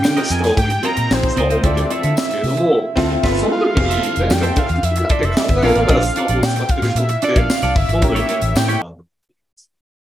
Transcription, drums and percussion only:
0.04 snare, tambourine
0.17 closed hi-hat
0.30 closed hi-hat
0.44 snare, closed hi-hat
0.57 kick, closed hi-hat
0.70 closed hi-hat
0.83 closed hi-hat
0.97 closed hi-hat
1.11 snare, tambourine
1.23 kick, closed hi-hat
1.37 closed hi-hat
1.50 closed hi-hat
1.64 kick, closed hi-hat
1.77 closed hi-hat
1.90 closed hi-hat
2.03 closed hi-hat
2.17 snare, tambourine
2.31 closed hi-hat
2.44 open hi-hat
2.57 closed hi-hat
2.97 kick, snare, crash
3.23 kick, snare, crash
3.77 kick, crash
3.91 closed hi-hat
4.03 closed hi-hat
4.16 closed hi-hat
4.30 snare, tambourine
4.43 closed hi-hat
4.56 kick, closed hi-hat
4.69 closed hi-hat
4.83 closed hi-hat
4.96 closed hi-hat
5.09 kick, closed hi-hat
5.23 closed hi-hat
5.37 snare, tambourine
5.49 kick, closed hi-hat
5.62 open hi-hat
5.76 closed hi-hat
5.89 kick, closed hi-hat
6.03 closed hi-hat
6.16 closed hi-hat
6.28 closed hi-hat
6.43 snare, tambourine
6.56 closed hi-hat
6.69 kick, closed hi-hat
6.82 snare, closed hi-hat
6.96 closed hi-hat
7.09 closed hi-hat
7.22 closed hi-hat
7.36 kick, closed hi-hat
7.50 snare, tambourine
7.62 closed hi-hat
7.76 kick, open hi-hat
7.89 closed hi-hat
8.02 kick, closed hi-hat
8.16 closed hi-hat
8.29 closed hi-hat
8.41 closed hi-hat
8.55 snare, tambourine
8.69 closed hi-hat

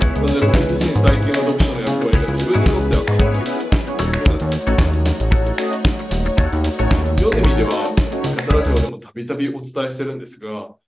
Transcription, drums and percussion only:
0.01 kick, closed hi-hat, cabasa
0.16 closed hi-hat, cabasa
0.28 open hi-hat, cabasa
0.42 closed hi-hat, cabasa
0.54 kick, snare, closed hi-hat, cabasa
0.69 closed hi-hat
0.80 snare, open hi-hat, cabasa
0.95 closed hi-hat, cabasa
1.07 kick, closed hi-hat, cabasa
1.22 closed hi-hat, cabasa
1.34 finger snap, open hi-hat, cabasa
1.49 closed hi-hat, cabasa
1.60 kick, snare, closed hi-hat, cabasa
1.75 closed hi-hat, cabasa
1.86 open hi-hat, cabasa
2.01 closed hi-hat, cabasa
2.13 kick, closed hi-hat, cabasa
2.28 closed hi-hat, cabasa
2.40 open hi-hat, cabasa
2.54 closed hi-hat, cabasa
2.66 kick, snare, closed hi-hat, cabasa
2.81 closed hi-hat
2.92 kick, open hi-hat, cabasa
3.07 finger snap, closed hi-hat, cabasa
3.19 kick, closed hi-hat, cabasa
3.34 closed hi-hat, cabasa
3.46 open hi-hat, cabasa
3.60 closed hi-hat, cabasa
3.72 kick, snare, closed hi-hat, cabasa
3.87 closed hi-hat, cabasa
3.99 open hi-hat, cabasa
4.14 finger snap, closed hi-hat, cabasa
4.25 kick, closed hi-hat, cabasa
4.40 closed hi-hat, cabasa
4.52 open hi-hat, cabasa
4.67 closed hi-hat, cabasa
4.78 kick, snare, closed hi-hat, cabasa
4.93 closed hi-hat
5.05 snare, open hi-hat, cabasa
5.20 closed hi-hat, cabasa
5.32 kick, closed hi-hat, cabasa
5.46 closed hi-hat, cabasa
5.58 finger snap, open hi-hat, cabasa
5.73 closed hi-hat, cabasa
5.85 kick, snare, closed hi-hat, cabasa
5.99 closed hi-hat, cabasa
6.11 open hi-hat, cabasa
6.26 closed hi-hat, cabasa
6.38 kick, closed hi-hat, cabasa
6.53 closed hi-hat, cabasa
6.64 open hi-hat, cabasa
6.79 closed hi-hat, cabasa
6.91 kick, snare, closed hi-hat, cabasa
7.06 closed hi-hat, cabasa
7.17 kick, open hi-hat, cabasa
7.32 finger snap, closed hi-hat, cabasa
7.44 kick, closed hi-hat, cabasa
7.59 closed hi-hat, cabasa
7.71 open hi-hat, cabasa
7.85 closed hi-hat, cabasa
7.97 kick, snare, closed hi-hat, cabasa
8.12 closed hi-hat, cabasa
8.24 open hi-hat, cabasa
8.39 finger snap, closed hi-hat, cabasa
8.50 kick, closed hi-hat, cabasa
8.65 closed hi-hat, cabasa
8.77 open hi-hat, cabasa

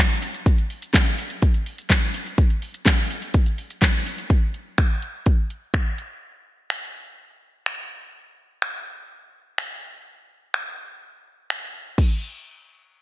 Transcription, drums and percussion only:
0.10 closed hi-hat, shaker
0.22 open hi-hat, shaker
0.34 closed hi-hat, shaker
0.46 kick, closed hi-hat, shaker
0.58 closed hi-hat, shaker
0.70 open hi-hat, shaker
0.82 closed hi-hat, shaker
0.94 kick, snare, clap, closed hi-hat, shaker
1.06 closed hi-hat, shaker
1.18 open hi-hat, shaker
1.30 closed hi-hat, shaker
1.42 kick, closed hi-hat, shaker
1.54 closed hi-hat, shaker
1.66 open hi-hat, shaker
1.78 closed hi-hat, shaker
1.90 kick, snare, clap, closed hi-hat, shaker
2.02 closed hi-hat, shaker
2.14 open hi-hat, shaker
2.26 closed hi-hat, shaker
2.38 kick, closed hi-hat, shaker
2.50 closed hi-hat, shaker
2.62 open hi-hat, shaker
2.74 closed hi-hat, shaker
2.86 kick, snare, clap, closed hi-hat, shaker
2.98 closed hi-hat, shaker
3.10 open hi-hat, shaker
3.22 closed hi-hat, shaker
3.34 kick, closed hi-hat, shaker
3.46 closed hi-hat, shaker
3.58 open hi-hat, shaker
3.70 closed hi-hat, shaker
3.82 kick, snare, clap, closed hi-hat, shaker
3.94 closed hi-hat, shaker
4.06 open hi-hat, shaker
4.18 closed hi-hat, shaker
4.30 kick, closed hi-hat
4.54 closed hi-hat
4.78 finger snap, kick, closed hi-hat
5.02 closed hi-hat
5.26 kick, closed hi-hat
5.50 closed hi-hat
5.74 finger snap, kick, closed hi-hat
5.98 closed hi-hat
6.70 finger snap
7.66 finger snap
8.62 finger snap
9.58 finger snap
10.54 finger snap
11.50 finger snap
11.98 kick, crash

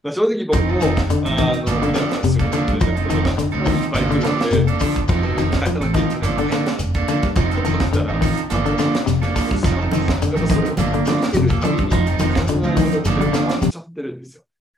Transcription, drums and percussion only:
0.53 kick, closed hi-hat, shekere
0.69 shekere
0.81 closed hi-hat, shekere
0.96 kick, snare, closed hi-hat, shekere
1.10 closed hi-hat, shekere
1.26 closed hi-hat, shekere
1.38 kick, closed hi-hat, shekere
1.53 closed hi-hat, shekere
1.67 closed hi-hat, shekere
1.82 closed hi-hat, shekere
1.94 snare, closed hi-hat, shekere
2.09 snare, closed hi-hat, shekere
2.23 closed hi-hat, shekere
2.39 kick, closed hi-hat, shekere
2.52 closed hi-hat, shekere
2.67 kick, closed hi-hat, shekere
2.80 kick, closed hi-hat, shekere
2.96 closed hi-hat, shekere
3.10 closed hi-hat, shekere
3.25 kick, snare, closed hi-hat, shekere
3.38 closed hi-hat, shekere
3.54 shekere
3.65 kick, open hi-hat, shekere
3.82 closed hi-hat, shekere
3.94 closed hi-hat, shekere
4.08 closed hi-hat, shekere
4.21 closed hi-hat, shekere
4.25 snare
4.38 snare, closed hi-hat, shekere
4.51 closed hi-hat, shekere
4.67 closed hi-hat, shekere
4.80 kick, open hi-hat, shekere
4.96 kick, closed hi-hat, shekere
5.08 kick, closed hi-hat, shekere
5.23 shekere
5.38 snare, closed hi-hat, shekere
5.52 kick, snare, closed hi-hat, shekere
5.66 closed hi-hat, shekere
5.81 closed hi-hat, shekere
5.94 kick, closed hi-hat, shekere
6.10 closed hi-hat, shekere
6.23 closed hi-hat, shekere
6.38 closed hi-hat, shekere
6.52 snare, closed hi-hat, shekere
6.66 snare, closed hi-hat, shekere
6.79 closed hi-hat, shekere
6.95 kick, closed hi-hat, shekere
7.08 closed hi-hat, shekere
7.23 kick, snare, closed hi-hat, shekere
7.36 kick, closed hi-hat, shekere
7.51 closed hi-hat, shekere
7.65 closed hi-hat, shekere
7.80 kick, snare, closed hi-hat, shekere
7.93 closed hi-hat, shekere
8.09 shekere
8.22 kick, snare, open hi-hat, shekere
8.37 closed hi-hat, shekere
8.50 closed hi-hat, shekere
8.66 closed hi-hat, shekere
8.78 snare, closed hi-hat, shekere
8.95 snare, closed hi-hat, shekere
9.07 snare, closed hi-hat, shekere
9.23 snare, closed hi-hat, shekere
9.36 kick, open hi-hat, shekere
9.51 kick, closed hi-hat, shekere
9.64 kick, closed hi-hat, shekere
9.81 shekere
9.92 closed hi-hat, high conga, shekere
10.08 kick, snare, closed hi-hat, shekere
10.22 closed hi-hat, shekere
10.36 closed hi-hat, high conga, shekere
10.49 kick, closed hi-hat, high conga, shekere
10.65 closed hi-hat, shekere
10.77 closed hi-hat, high conga, shekere
10.93 closed hi-hat, shekere
11.05 snare, closed hi-hat, shekere
11.21 snare, closed hi-hat, shekere
11.33 closed hi-hat, high conga, shekere
11.48 kick, closed hi-hat, shekere
11.62 closed hi-hat, high conga, shekere
11.77 kick, closed hi-hat, high conga, shekere
11.90 kick, closed hi-hat, shekere
12.06 closed hi-hat, shekere
12.19 snare, closed hi-hat, high conga, shekere
12.35 kick, snare, closed hi-hat, shekere
12.47 closed hi-hat, shekere
12.64 high conga, shekere
12.77 kick, open hi-hat, high conga, shekere
12.92 closed hi-hat, shekere
13.05 closed hi-hat, high conga, shekere
13.20 closed hi-hat, high conga, shekere
13.34 snare, closed hi-hat, shekere
13.49 snare, closed hi-hat, shekere
13.62 snare, closed hi-hat, high conga, shekere

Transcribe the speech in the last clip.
まあ、正直僕もあの普段から仕事の連絡とかがかなりいっぱい来るので、えー、返さなきゃいけないのないかなとか、ちょっと来たらパッと見てっていうことをしちゃうんですけど、やっぱそれを見てるたびに考え事って止まっちゃってるんですよ。